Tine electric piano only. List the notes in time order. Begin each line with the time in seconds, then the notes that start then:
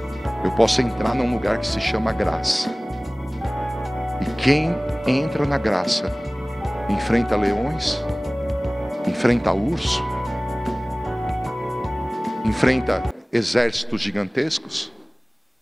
Already playing: D3 F#3 A3 B3 E4
0.24 F#3 A3 B3 C#4 D#4
0.34 E4
1.43 F#3 A3 B3 C#4 E4
2.24 F#3 A3 B3 C#4 D4
3.44 F#3 A3 B3 C#4 D4
4.63 D3 F#3 A3 B3 D4
6.63 F#3 A3 B3 C#4 D4
7.84 D3 F#3 A3 B3 C#4
7.94 D4
8.64 D3 F#3 A3 B3 C#4
8.74 D4
9.84 F#3 A3 B3 C#4
9.94 D4
11.04 F#3 A3 B3 C#4 E4
13.04 F#3 A3 B3 C#4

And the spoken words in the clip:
eu posso entrar num lugar que se chama graça. E quem entra na graça enfrenta leões, enfrenta urso, enfrenta exércitos gigantescos,